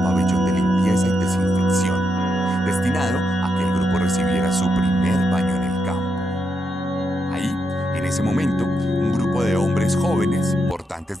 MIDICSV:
0, 0, Header, 1, 5, 480
1, 0, Start_track
1, 0, Tempo, 500000
1, 10283, End_track
2, 0, Start_track
2, 0, Title_t, "Synth drone"
2, 0, Program_c, 0, 95
2, 0, Note_on_c, 0, 59, 73
2, 0, Note_on_c, 0, 71, 69
2, 5409, Note_on_c, 0, 61, 77
2, 5412, Note_on_c, 0, 73, 74
2, 5444, Note_off_c, 0, 71, 0
2, 5457, Note_off_c, 0, 59, 0
2, 10283, Note_off_c, 0, 61, 0
2, 10283, Note_off_c, 0, 73, 0
2, 10283, End_track
3, 0, Start_track
3, 0, Title_t, "Analog synth pad"
3, 0, Program_c, 1, 89
3, 0, Note_on_c, 1, 54, 90
3, 0, Note_on_c, 1, 61, 63
3, 0, Note_on_c, 1, 64, 74
3, 5411, Note_off_c, 1, 64, 0
3, 5414, Note_off_c, 1, 54, 0
3, 5428, Note_on_c, 1, 49, 81
3, 6692, Note_on_c, 1, 56, 85
3, 7020, Note_on_c, 1, 65, 65
3, 8958, Note_off_c, 1, 61, 0
3, 10283, Note_off_c, 1, 49, 0
3, 10283, Note_off_c, 1, 56, 0
3, 10283, Note_off_c, 1, 65, 0
3, 10283, End_track
4, 0, Start_track
4, 0, Title_t, "Grand piano"
4, 0, Program_c, 2, 0
4, 0, Control_c, 2, 64, 127
4, 2087, Note_on_c, 2, 49, 68
4, 4439, Note_on_c, 2, 61, 50
4, 5429, Control_c, 2, 64, 0
4, 7488, Note_off_c, 2, 49, 0
4, 9833, Note_off_c, 2, 61, 0
4, 10283, End_track
5, 0, Start_track
5, 0, Title_t, "Synth drone"
5, 0, Program_c, 3, 95
5, 0, Note_on_c, 3, 42, 69
5, 0, Note_on_c, 3, 54, 74
5, 5417, Note_off_c, 3, 42, 0
5, 5418, Note_off_c, 3, 54, 0
5, 5429, Note_on_c, 3, 42, 78
5, 5430, Note_on_c, 3, 54, 76
5, 10283, Note_off_c, 3, 42, 0
5, 10283, Note_off_c, 3, 54, 0
5, 10283, End_track
0, 0, End_of_file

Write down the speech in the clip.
pabellón de limpieza y desinfección, destinado a que el grupo recibiera su primer baño en el campo. Ahí, en ese momento, un grupo de hombres jóvenes, portantes